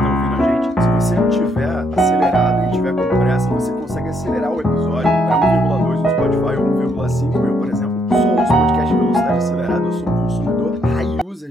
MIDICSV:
0, 0, Header, 1, 2, 480
1, 0, Start_track
1, 0, Key_signature, -6, "minor"
1, 0, Tempo, 386349
1, 17, Time_signature, 4, 2, 24, 8
1, 13932, End_track
2, 0, Start_track
2, 0, Title_t, "Grand piano"
2, 0, Program_c, 0, 0
2, 0, Note_on_c, 0, 37, 70
2, 413, Note_off_c, 0, 37, 0
2, 480, Note_on_c, 0, 59, 54
2, 481, Note_on_c, 0, 61, 53
2, 492, Note_on_c, 0, 64, 64
2, 814, Note_off_c, 0, 59, 0
2, 815, Note_off_c, 0, 61, 0
2, 820, Note_off_c, 0, 64, 0
2, 956, Note_on_c, 0, 34, 72
2, 1384, Note_off_c, 0, 34, 0
2, 1449, Note_on_c, 0, 56, 57
2, 1454, Note_on_c, 0, 58, 49
2, 1454, Note_on_c, 0, 62, 62
2, 1788, Note_off_c, 0, 56, 0
2, 1791, Note_off_c, 0, 58, 0
2, 1791, Note_off_c, 0, 62, 0
2, 1938, Note_on_c, 0, 39, 45
2, 2363, Note_off_c, 0, 39, 0
2, 2436, Note_on_c, 0, 61, 37
2, 2437, Note_on_c, 0, 54, 39
2, 2445, Note_on_c, 0, 63, 41
2, 2459, Note_on_c, 0, 78, 72
2, 2460, Note_on_c, 0, 75, 54
2, 2740, Note_off_c, 0, 75, 0
2, 2759, Note_on_c, 0, 80, 66
2, 2763, Note_on_c, 0, 77, 52
2, 2766, Note_off_c, 0, 61, 0
2, 2767, Note_off_c, 0, 54, 0
2, 2770, Note_off_c, 0, 78, 0
2, 2771, Note_off_c, 0, 63, 0
2, 2821, Note_off_c, 0, 80, 0
2, 2825, Note_off_c, 0, 77, 0
2, 2896, Note_on_c, 0, 34, 51
2, 2914, Note_on_c, 0, 78, 65
2, 2923, Note_on_c, 0, 75, 50
2, 3320, Note_off_c, 0, 34, 0
2, 3361, Note_off_c, 0, 78, 0
2, 3366, Note_off_c, 0, 75, 0
2, 3371, Note_on_c, 0, 54, 40
2, 3377, Note_on_c, 0, 63, 41
2, 3385, Note_on_c, 0, 61, 36
2, 3698, Note_on_c, 0, 73, 61
2, 3712, Note_off_c, 0, 54, 0
2, 3715, Note_off_c, 0, 63, 0
2, 3719, Note_off_c, 0, 61, 0
2, 3719, Note_on_c, 0, 70, 42
2, 3853, Note_on_c, 0, 71, 54
2, 3870, Note_off_c, 0, 70, 0
2, 3871, Note_on_c, 0, 35, 51
2, 3876, Note_off_c, 0, 73, 0
2, 3887, Note_on_c, 0, 66, 40
2, 4288, Note_off_c, 0, 35, 0
2, 4349, Note_on_c, 0, 59, 37
2, 4350, Note_on_c, 0, 57, 41
2, 4364, Note_on_c, 0, 63, 43
2, 4679, Note_off_c, 0, 57, 0
2, 4679, Note_off_c, 0, 59, 0
2, 4686, Note_off_c, 0, 63, 0
2, 4838, Note_on_c, 0, 30, 48
2, 5245, Note_off_c, 0, 30, 0
2, 5245, Note_off_c, 0, 71, 0
2, 5261, Note_off_c, 0, 66, 0
2, 5310, Note_on_c, 0, 63, 44
2, 5311, Note_on_c, 0, 57, 37
2, 5311, Note_on_c, 0, 59, 37
2, 5633, Note_off_c, 0, 57, 0
2, 5633, Note_off_c, 0, 59, 0
2, 5633, Note_off_c, 0, 63, 0
2, 5770, Note_on_c, 0, 56, 51
2, 5774, Note_on_c, 0, 40, 48
2, 6185, Note_off_c, 0, 56, 0
2, 6187, Note_off_c, 0, 40, 0
2, 6253, Note_on_c, 0, 52, 37
2, 6262, Note_on_c, 0, 76, 61
2, 6263, Note_on_c, 0, 56, 36
2, 6267, Note_on_c, 0, 63, 44
2, 6282, Note_on_c, 0, 80, 69
2, 6545, Note_off_c, 0, 76, 0
2, 6578, Note_off_c, 0, 52, 0
2, 6582, Note_on_c, 0, 78, 49
2, 6583, Note_off_c, 0, 56, 0
2, 6585, Note_off_c, 0, 63, 0
2, 6585, Note_off_c, 0, 80, 0
2, 6596, Note_on_c, 0, 82, 70
2, 6728, Note_off_c, 0, 78, 0
2, 6730, Note_on_c, 0, 80, 68
2, 6739, Note_on_c, 0, 76, 59
2, 6744, Note_on_c, 0, 35, 46
2, 6751, Note_off_c, 0, 82, 0
2, 7149, Note_off_c, 0, 35, 0
2, 7172, Note_off_c, 0, 80, 0
2, 7177, Note_off_c, 0, 76, 0
2, 7189, Note_on_c, 0, 52, 40
2, 7198, Note_on_c, 0, 63, 45
2, 7205, Note_on_c, 0, 56, 36
2, 7511, Note_on_c, 0, 75, 59
2, 7523, Note_off_c, 0, 52, 0
2, 7528, Note_off_c, 0, 63, 0
2, 7531, Note_off_c, 0, 56, 0
2, 7531, Note_on_c, 0, 71, 49
2, 7669, Note_off_c, 0, 75, 0
2, 7675, Note_on_c, 0, 49, 52
2, 7676, Note_on_c, 0, 33, 46
2, 7679, Note_off_c, 0, 71, 0
2, 7679, Note_on_c, 0, 73, 50
2, 7692, Note_on_c, 0, 69, 44
2, 8095, Note_off_c, 0, 33, 0
2, 8095, Note_off_c, 0, 49, 0
2, 8165, Note_on_c, 0, 55, 43
2, 8167, Note_on_c, 0, 57, 37
2, 8171, Note_on_c, 0, 59, 36
2, 8179, Note_on_c, 0, 61, 44
2, 8495, Note_off_c, 0, 55, 0
2, 8496, Note_off_c, 0, 57, 0
2, 8498, Note_off_c, 0, 59, 0
2, 8502, Note_off_c, 0, 61, 0
2, 8654, Note_on_c, 0, 28, 49
2, 9071, Note_off_c, 0, 28, 0
2, 9082, Note_off_c, 0, 73, 0
2, 9088, Note_off_c, 0, 69, 0
2, 9118, Note_on_c, 0, 55, 41
2, 9120, Note_on_c, 0, 57, 35
2, 9129, Note_on_c, 0, 59, 36
2, 9132, Note_on_c, 0, 61, 44
2, 9459, Note_off_c, 0, 55, 0
2, 9460, Note_off_c, 0, 57, 0
2, 9464, Note_off_c, 0, 59, 0
2, 9466, Note_off_c, 0, 61, 0
2, 9599, Note_on_c, 0, 44, 52
2, 10030, Note_off_c, 0, 44, 0
2, 10064, Note_on_c, 0, 54, 39
2, 10067, Note_on_c, 0, 58, 36
2, 10070, Note_on_c, 0, 59, 45
2, 10072, Note_on_c, 0, 56, 37
2, 10085, Note_on_c, 0, 78, 63
2, 10117, Note_on_c, 0, 75, 50
2, 10406, Note_on_c, 0, 80, 58
2, 10408, Note_off_c, 0, 75, 0
2, 10420, Note_off_c, 0, 54, 0
2, 10422, Note_off_c, 0, 58, 0
2, 10423, Note_off_c, 0, 59, 0
2, 10424, Note_off_c, 0, 56, 0
2, 10424, Note_off_c, 0, 78, 0
2, 10429, Note_on_c, 0, 77, 47
2, 10549, Note_on_c, 0, 51, 46
2, 10560, Note_on_c, 0, 39, 49
2, 10566, Note_on_c, 0, 82, 75
2, 10585, Note_off_c, 0, 77, 0
2, 10590, Note_off_c, 0, 80, 0
2, 10601, Note_on_c, 0, 78, 62
2, 10987, Note_off_c, 0, 51, 0
2, 10993, Note_off_c, 0, 39, 0
2, 11053, Note_on_c, 0, 56, 37
2, 11055, Note_on_c, 0, 54, 40
2, 11063, Note_on_c, 0, 58, 39
2, 11064, Note_on_c, 0, 59, 47
2, 11341, Note_off_c, 0, 78, 0
2, 11363, Note_on_c, 0, 80, 61
2, 11381, Note_on_c, 0, 77, 52
2, 11393, Note_off_c, 0, 56, 0
2, 11394, Note_off_c, 0, 54, 0
2, 11398, Note_off_c, 0, 58, 0
2, 11398, Note_off_c, 0, 59, 0
2, 11398, Note_off_c, 0, 82, 0
2, 11540, Note_off_c, 0, 77, 0
2, 11540, Note_on_c, 0, 41, 47
2, 11543, Note_on_c, 0, 75, 55
2, 11547, Note_on_c, 0, 71, 42
2, 11548, Note_off_c, 0, 80, 0
2, 11959, Note_off_c, 0, 41, 0
2, 12027, Note_on_c, 0, 56, 36
2, 12030, Note_on_c, 0, 53, 41
2, 12035, Note_on_c, 0, 63, 49
2, 12354, Note_off_c, 0, 56, 0
2, 12356, Note_off_c, 0, 53, 0
2, 12359, Note_off_c, 0, 63, 0
2, 12450, Note_off_c, 0, 75, 0
2, 12453, Note_off_c, 0, 71, 0
2, 12506, Note_on_c, 0, 34, 50
2, 12918, Note_off_c, 0, 34, 0
2, 12994, Note_on_c, 0, 56, 43
2, 13004, Note_on_c, 0, 58, 37
2, 13005, Note_on_c, 0, 62, 46
2, 13314, Note_off_c, 0, 56, 0
2, 13320, Note_off_c, 0, 58, 0
2, 13320, Note_off_c, 0, 62, 0
2, 13461, Note_on_c, 0, 39, 53
2, 13872, Note_off_c, 0, 39, 0
2, 13932, End_track
0, 0, End_of_file